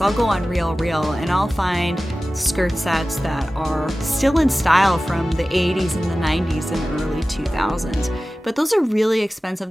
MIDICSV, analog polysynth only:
0, 0, Header, 1, 2, 480
1, 0, Start_track
1, 0, Tempo, 476190
1, 559, Time_signature, 4, 2, 24, 8
1, 9664, End_track
2, 0, Start_track
2, 0, Title_t, "Analog polysynth"
2, 0, Program_c, 0, 90
2, 0, Note_on_c, 0, 57, 96
2, 0, Note_on_c, 0, 61, 84
2, 0, Note_on_c, 0, 64, 86
2, 0, Note_on_c, 0, 69, 101
2, 362, Note_off_c, 0, 57, 0
2, 363, Note_off_c, 0, 61, 0
2, 363, Note_off_c, 0, 64, 0
2, 363, Note_off_c, 0, 69, 0
2, 557, Note_on_c, 0, 57, 94
2, 557, Note_on_c, 0, 62, 87
2, 557, Note_on_c, 0, 66, 89
2, 557, Note_on_c, 0, 69, 105
2, 719, Note_off_c, 0, 57, 0
2, 720, Note_off_c, 0, 62, 0
2, 720, Note_off_c, 0, 66, 0
2, 720, Note_off_c, 0, 69, 0
2, 797, Note_on_c, 0, 62, 86
2, 797, Note_on_c, 0, 66, 84
2, 797, Note_on_c, 0, 69, 103
2, 798, Note_on_c, 0, 57, 91
2, 879, Note_off_c, 0, 57, 0
2, 879, Note_off_c, 0, 62, 0
2, 879, Note_off_c, 0, 66, 0
2, 879, Note_off_c, 0, 69, 0
2, 920, Note_on_c, 0, 57, 91
2, 920, Note_on_c, 0, 62, 83
2, 920, Note_on_c, 0, 66, 83
2, 920, Note_on_c, 0, 68, 98
2, 1485, Note_off_c, 0, 57, 0
2, 1485, Note_off_c, 0, 62, 0
2, 1485, Note_off_c, 0, 66, 0
2, 1485, Note_off_c, 0, 68, 0
2, 1757, Note_on_c, 0, 66, 85
2, 1758, Note_on_c, 0, 57, 94
2, 1758, Note_on_c, 0, 62, 87
2, 1758, Note_on_c, 0, 69, 101
2, 2001, Note_off_c, 0, 57, 0
2, 2001, Note_off_c, 0, 62, 0
2, 2001, Note_off_c, 0, 66, 0
2, 2001, Note_off_c, 0, 69, 0
2, 2118, Note_on_c, 0, 62, 83
2, 2119, Note_on_c, 0, 57, 88
2, 2119, Note_on_c, 0, 66, 82
2, 2119, Note_on_c, 0, 69, 99
2, 2361, Note_off_c, 0, 62, 0
2, 2361, Note_off_c, 0, 66, 0
2, 2361, Note_off_c, 0, 69, 0
2, 2362, Note_off_c, 0, 57, 0
2, 2477, Note_on_c, 0, 57, 92
2, 2478, Note_on_c, 0, 61, 88
2, 2478, Note_on_c, 0, 64, 87
2, 2478, Note_on_c, 0, 69, 104
2, 2640, Note_off_c, 0, 57, 0
2, 2640, Note_off_c, 0, 61, 0
2, 2640, Note_off_c, 0, 64, 0
2, 2640, Note_off_c, 0, 69, 0
2, 2717, Note_on_c, 0, 57, 95
2, 2717, Note_on_c, 0, 61, 88
2, 2717, Note_on_c, 0, 64, 87
2, 2717, Note_on_c, 0, 69, 101
2, 2799, Note_off_c, 0, 57, 0
2, 2799, Note_off_c, 0, 61, 0
2, 2799, Note_off_c, 0, 64, 0
2, 2799, Note_off_c, 0, 69, 0
2, 2836, Note_on_c, 0, 57, 90
2, 2836, Note_on_c, 0, 64, 83
2, 2837, Note_on_c, 0, 61, 83
2, 2837, Note_on_c, 0, 69, 98
2, 3403, Note_off_c, 0, 57, 0
2, 3403, Note_off_c, 0, 61, 0
2, 3403, Note_off_c, 0, 64, 0
2, 3403, Note_off_c, 0, 69, 0
2, 3677, Note_on_c, 0, 57, 93
2, 3677, Note_on_c, 0, 61, 86
2, 3677, Note_on_c, 0, 64, 85
2, 3677, Note_on_c, 0, 69, 103
2, 3920, Note_off_c, 0, 57, 0
2, 3920, Note_off_c, 0, 61, 0
2, 3920, Note_off_c, 0, 64, 0
2, 3920, Note_off_c, 0, 69, 0
2, 4037, Note_on_c, 0, 57, 93
2, 4037, Note_on_c, 0, 61, 83
2, 4037, Note_on_c, 0, 64, 85
2, 4037, Note_on_c, 0, 68, 97
2, 4280, Note_off_c, 0, 57, 0
2, 4280, Note_off_c, 0, 61, 0
2, 4280, Note_off_c, 0, 64, 0
2, 4280, Note_off_c, 0, 68, 0
2, 4398, Note_on_c, 0, 57, 96
2, 4398, Note_on_c, 0, 62, 89
2, 4398, Note_on_c, 0, 66, 89
2, 4399, Note_on_c, 0, 69, 106
2, 4560, Note_off_c, 0, 57, 0
2, 4560, Note_off_c, 0, 62, 0
2, 4560, Note_off_c, 0, 66, 0
2, 4560, Note_off_c, 0, 69, 0
2, 4638, Note_on_c, 0, 62, 88
2, 4638, Note_on_c, 0, 66, 86
2, 4638, Note_on_c, 0, 69, 104
2, 4639, Note_on_c, 0, 57, 94
2, 4719, Note_off_c, 0, 62, 0
2, 4719, Note_off_c, 0, 66, 0
2, 4719, Note_off_c, 0, 69, 0
2, 4720, Note_off_c, 0, 57, 0
2, 4759, Note_on_c, 0, 66, 83
2, 4759, Note_on_c, 0, 69, 100
2, 4760, Note_on_c, 0, 57, 88
2, 4760, Note_on_c, 0, 62, 84
2, 5324, Note_off_c, 0, 66, 0
2, 5324, Note_off_c, 0, 69, 0
2, 5325, Note_off_c, 0, 57, 0
2, 5325, Note_off_c, 0, 62, 0
2, 5598, Note_on_c, 0, 66, 85
2, 5599, Note_on_c, 0, 57, 93
2, 5599, Note_on_c, 0, 62, 85
2, 5599, Note_on_c, 0, 69, 102
2, 5841, Note_off_c, 0, 57, 0
2, 5841, Note_off_c, 0, 62, 0
2, 5841, Note_off_c, 0, 66, 0
2, 5841, Note_off_c, 0, 69, 0
2, 5958, Note_on_c, 0, 62, 81
2, 5959, Note_on_c, 0, 66, 87
2, 5959, Note_on_c, 0, 69, 97
2, 5960, Note_on_c, 0, 57, 95
2, 6078, Note_on_c, 0, 56, 97
2, 6078, Note_on_c, 0, 64, 94
2, 6079, Note_off_c, 0, 57, 0
2, 6079, Note_off_c, 0, 62, 0
2, 6079, Note_off_c, 0, 66, 0
2, 6079, Note_off_c, 0, 69, 0
2, 6079, Note_on_c, 0, 59, 89
2, 6079, Note_on_c, 0, 68, 110
2, 6462, Note_off_c, 0, 56, 0
2, 6462, Note_off_c, 0, 64, 0
2, 6463, Note_off_c, 0, 59, 0
2, 6463, Note_off_c, 0, 68, 0
2, 6558, Note_on_c, 0, 56, 93
2, 6559, Note_on_c, 0, 59, 89
2, 6559, Note_on_c, 0, 64, 88
2, 6559, Note_on_c, 0, 66, 104
2, 6640, Note_off_c, 0, 56, 0
2, 6640, Note_off_c, 0, 59, 0
2, 6640, Note_off_c, 0, 64, 0
2, 6640, Note_off_c, 0, 66, 0
2, 6679, Note_on_c, 0, 59, 82
2, 6679, Note_on_c, 0, 64, 82
2, 6679, Note_on_c, 0, 68, 99
2, 6680, Note_on_c, 0, 56, 88
2, 7245, Note_off_c, 0, 56, 0
2, 7245, Note_off_c, 0, 59, 0
2, 7245, Note_off_c, 0, 64, 0
2, 7245, Note_off_c, 0, 68, 0
2, 7521, Note_on_c, 0, 59, 88
2, 7521, Note_on_c, 0, 64, 86
2, 7521, Note_on_c, 0, 68, 102
2, 7522, Note_on_c, 0, 56, 96
2, 7762, Note_off_c, 0, 64, 0
2, 7763, Note_off_c, 0, 56, 0
2, 7763, Note_off_c, 0, 59, 0
2, 7763, Note_off_c, 0, 68, 0
2, 7878, Note_on_c, 0, 56, 93
2, 7879, Note_on_c, 0, 59, 87
2, 7879, Note_on_c, 0, 64, 83
2, 7879, Note_on_c, 0, 68, 101
2, 7988, Note_off_c, 0, 59, 0
2, 7999, Note_off_c, 0, 56, 0
2, 7999, Note_off_c, 0, 64, 0
2, 7999, Note_off_c, 0, 68, 0
2, 7999, Note_on_c, 0, 54, 90
2, 8000, Note_on_c, 0, 59, 82
2, 8000, Note_on_c, 0, 62, 83
2, 8000, Note_on_c, 0, 66, 99
2, 8223, Note_off_c, 0, 54, 0
2, 8223, Note_off_c, 0, 59, 0
2, 8223, Note_off_c, 0, 62, 0
2, 8223, Note_off_c, 0, 66, 0
2, 9664, End_track
0, 0, End_of_file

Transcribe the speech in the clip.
I'll go on Real Real and I'll find skirt sets that are still in style from the 80s and the 90s and early 2000s. But those are really expensive.